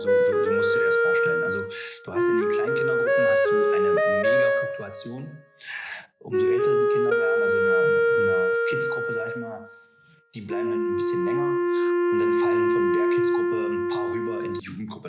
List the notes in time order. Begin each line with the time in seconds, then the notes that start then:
0.06 B4
0.32 G#4
0.46 A#4
2.15 F4
2.41 G#4
2.67 A#4
3.07 C#5
3.45 G#4
3.98 D#5
4.24 C#5
6.33 F#4
6.59 G#4
7.11 A#4
10.50 F4